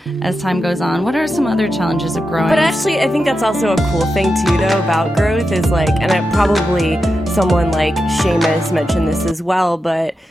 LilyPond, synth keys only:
\new Staff \with { instrumentName = "Synth keys" } { \time 4/4 \key d \minor \tempo 4 = 129 d4 a8 d'8 d''8 d'8 a8 f8 | d4 a8 d'8 d''8 d'8 a8 f8 | d4 a8 d'8 d''8 d'8 a8 f8 | d4 a8 d'8 d''8 d'8 a8 f8 |
d4 a8 d'8 d''8 d'8 a8 f8 | }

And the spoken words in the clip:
as time goes on, what are some other challenges of growing? But actually, I think that's also a cool thing too, though, about growth is like, and it probably someone like Seamus mentioned this as well, but